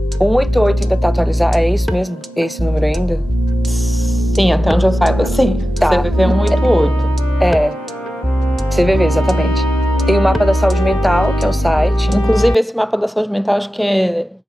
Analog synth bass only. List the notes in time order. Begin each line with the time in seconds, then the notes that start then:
Already playing: G1
0.47 A#1
2.59 A#1
2.94 F1
3.29 A#1
4.70 A#1
5.27 F1
6.12 C2
8.23 C2
8.59 G1
8.94 C2
10.35 C2
10.91 G1
11.76 A#1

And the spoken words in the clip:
188 ainda tá atualizado. É isso mesmo? É esse número ainda? Sim, até onde eu saiba, sim. Tá. CVV 188. É. CVV, exatamente. Tem o mapa da saúde mental, que é o site. Inclusive, esse mapa da saúde mental, acho que é